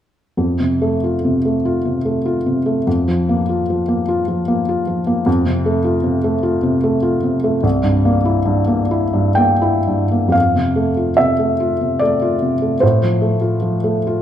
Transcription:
0.37 F2
0.60 C3
0.82 A3
1.04 F4
1.25 C3
1.45 A3
1.65 F4
1.85 C3
2.05 A3
2.25 F4
2.46 C3
2.66 A3
2.87 F2
3.08 F3
3.29 A#3
3.49 F4
3.70 F3
3.88 A#3
4.08 F4
4.28 F3
4.48 A#3
4.69 F4
4.87 F3
5.07 A#3
5.26 F2
5.46 C3
5.66 A3
5.84 F4
6.04 C3
6.24 A3
6.43 F4
6.63 C3
6.83 A3
7.02 F4
7.23 C3
7.44 A3
7.63 C2
7.83 G2
8.05 A#3
8.25 E4
8.45 G2
8.67 A#3
8.91 E4
9.13 G2
9.35 A#3 G5
9.62 E4
9.87 G2
10.12 A#3
10.28 F2 F5
10.55 C3
10.76 A3
10.97 F4
11.17 C3 E5
11.39 A3
11.60 F4
11.81 C3
11.99 A3 D5
12.22 F4
12.42 C3
12.62 A3
12.80 A2 C5
13.03 F3
13.22 A3
13.41 F4
13.62 F3
13.84 A3
14.07 F4

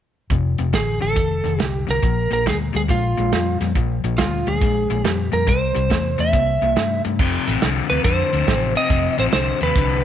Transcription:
0.30 F1 F2 C3, kick, closed hi-hat
0.58 F1 F2 C3, closed hi-hat
0.73 A1 F2 D3 G#4, kick, snare, closed hi-hat
1.01 A1 F2 D3 A4, closed hi-hat
1.16 F1 F2 D#3, kick, closed hi-hat
1.44 F1 F2 D#3, closed hi-hat
1.59 C2 F2 D3 G4, snare, closed hi-hat
1.87 C2 F2 D3 A#4, snare, closed hi-hat
2.02 A#1 A#2 F3, kick, closed hi-hat
2.31 A#1 A#2 F3 A#4, closed hi-hat
2.46 D2 A#2 G3 G#4, kick, snare, closed hi-hat
2.73 D2 A#2 G3 G#4, closed hi-hat
2.88 A#1 A#2 G#3 F4, kick, closed hi-hat
3.18 A#1 A#2 G#3, closed hi-hat
3.32 F2 A#2 G3, snare, closed hi-hat
3.60 F2 A#2 G3, snare, closed hi-hat
3.75 A#1 A#2 F3, kick, closed hi-hat
4.04 A#1 A#2 F3, closed hi-hat
4.18 D2 A#2 G3 F4, kick, snare, closed hi-hat
4.47 D2 A#2 G3 G#4, closed hi-hat
4.61 A#1 A#2 G#3, kick, closed hi-hat
4.90 A#1 A#2 G#3, closed hi-hat
5.03 F2 A#2 G3 G4, snare, closed hi-hat
5.32 F2 A#2 G3 A#4, closed hi-hat
5.47 C2 C3 G3 C5, kick, closed hi-hat
5.75 C2 C3 G3, closed hi-hat
5.90 E2 C3 A3, kick, snare, closed hi-hat
6.18 E2 C3 A3 E5, closed hi-hat
6.33 C2 C3 A#3, kick, closed hi-hat
6.61 C2 C3 A#3, closed hi-hat
6.76 G2 C3 A3, snare, closed hi-hat
7.04 G2 C3 A3, closed hi-hat
7.19 F1 F2 C3, kick, crash
7.47 A1 F2 C3, snare, closed hi-hat
7.62 C2 F2 D3, snare, closed hi-hat
7.90 D2 F2 C3 B4, closed hi-hat
8.04 F2 D3 C5, kick, closed hi-hat
8.33 D2 F2 D3, closed hi-hat
8.47 A1 F2 C3, kick, snare, closed hi-hat
8.75 F2 C3 D#5, closed hi-hat
8.90 F1 F2 C3, kick, snare, closed hi-hat
9.18 A1 F2 C3 C5, snare, closed hi-hat
9.32 C2 F2 D3 C5, snare, closed hi-hat
9.61 D#2 F2 C3 B4, closed hi-hat
9.75 C2 F2 D3, kick, closed hi-hat

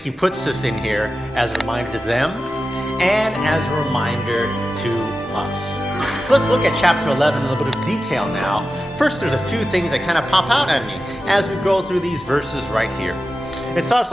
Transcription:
Already playing: G1 G2
0.29 C2 C3 G3 C4 E4 G4 E5 A5
0.33 E5
0.57 C4 E4 G4 G5
0.81 E4 G4 E5
1.06 C4 E4 G4 G5
1.31 C2 C3 E4 G4 E5 G5
1.55 C4 E4 G4 G5
1.82 E4 G4 E5
2.07 G4 G5
2.11 C4 E4
2.34 C2 C3 E4 G4 E5 C6
2.59 C4 E4 G4 G5
2.84 E4 G4 E5
2.88 E4
3.06 G4 G5
3.11 C4 E4
3.29 B4 D5
3.34 G1 G2 D3 G3 B3 D4 G4 D5 B5
3.51 G4 B4
3.58 D4 B4
3.79 B3 B4 D5
3.83 G4
4.01 D4 G4 B4
4.28 G1 G2 B3 G4 B4 D5 C6
4.52 D4 G4 B4 B5
4.75 B3 G4 B4 D5 A5
5.00 D4 G4 B4
5.25 G1 G2 B3 G4 B4 D5 G5
5.50 D4 G4 B4
5.75 B3 G4 B4 D5
6.01 D4 G4 B4
6.24 A2 A4 C5 C6
6.29 A1 A2 E3 A3 C4 E4 A4 C6
6.51 A3 C4 A4 E5
6.74 C4 E4 C5
6.98 A3 C4 A4 E5
7.20 A1 A2 C4 E4 C5 B5
7.45 A3 C4 A4 E5
7.69 C4 E4 C5
7.91 A4 E5
7.95 A3 C4
8.16 F1 F2 D3 F3 F4 D5 A5
8.20 F2 F3 A3 D4
8.42 A3 D4 A4 F5
8.66 F3 F4 D5
8.94 A3 D4 A4 F5
9.17 G1 G2 E3 G3 C4 E4 G4 C5 E5 A5
9.21 G2 E3 C5
9.44 C4 G4 G5
9.69 G3 E4 C5 E5
9.94 C4 G4 G5
10.19 G1 B2 G3 E4 C5 E5 G5
10.45 C4 G4 G5
10.49 G4
10.70 C3 G3 E4 C5 E5
10.94 C4 G4 G5
11.20 G1 G2 A2 D3 G3 B3 D4 G4 B4 D5 G5 A5
11.46 B3 G4 B5
11.73 G2 G3 D4 B4 G5 C6
11.99 B3 G4 B5
12.24 C2 G2 C3 E3 G3 C4 E4 G4 C5 E5 G5 A5
13.24 E3 C5 G5

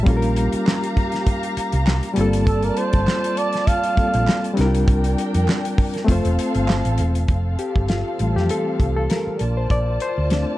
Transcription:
0.03 A#1 G3 A#3 C#4 G4 F5 A#5, kick, closed hi-hat
0.08 F4 A4
0.17 A#4
0.22 closed hi-hat
0.36 closed hi-hat
0.53 muted fingered electric bass stroke, closed hi-hat
0.67 snare, clap
0.84 closed hi-hat
0.97 kick, closed hi-hat
1.12 snare, closed hi-hat
1.27 kick, closed hi-hat
1.43 closed hi-hat
1.57 muted fingered electric bass stroke, closed hi-hat
1.72 C2, closed hi-hat
1.87 snare, clap
2.03 closed hi-hat
2.13 G1 G3 A#3 C4 F4 D5 A5, closed hi-hat
2.19 F4 A4
2.33 closed hi-hat
2.47 A4, kick, closed hi-hat
2.63 A#4, closed hi-hat
2.77 C5, closed hi-hat
2.93 G1, kick, closed hi-hat
3.08 snare, clap
3.24 closed hi-hat
3.37 D5, closed hi-hat
3.53 snare, closed hi-hat
3.67 F5, kick, closed hi-hat
3.84 closed hi-hat
3.96 G3 A#3 C4 F4 A4, muted fingered electric bass stroke, kick, closed hi-hat
4.14 A#1, closed hi-hat
4.27 snare, clap
4.44 closed hi-hat
4.54 G3 C4 D4 A#4 G5, closed hi-hat
4.59 C2 E4 A#4, snare
4.65 F4
4.75 closed hi-hat
4.88 C2, kick, closed hi-hat
5.04 closed hi-hat
5.18 closed hi-hat
5.34 F2, closed hi-hat
5.48 snare, clap
5.65 closed hi-hat
5.78 kick, open hi-hat
5.94 snare, closed hi-hat
6.04 A3 C4 A4 F5, kick, closed hi-hat
6.09 F1 F4 C5
6.25 E1, closed hi-hat
6.39 closed hi-hat
6.54 G1, closed hi-hat
6.68 snare, clap
6.85 A1, closed hi-hat
6.98 E1, closed hi-hat
7.15 closed hi-hat
7.28 F1 C4 A4 F5, kick, closed hi-hat
7.59 G4, closed hi-hat
7.76 G1, kick
7.88 F4, snare, closed hi-hat
8.19 A1 E3 G3 A3, closed hi-hat
8.36 F2 G4, snare
8.49 A4, closed hi-hat
8.80 C2, kick, closed hi-hat
8.96 A4
9.10 A#4, snare, closed hi-hat
9.27 muted fingered electric bass stroke
9.39 A#1 F4 D5 A5, closed hi-hat
9.57 C5
9.70 A#1 D5, kick, closed hi-hat
10.00 C5, closed hi-hat
10.18 D2
10.30 A3 C4 D4, snare, closed hi-hat

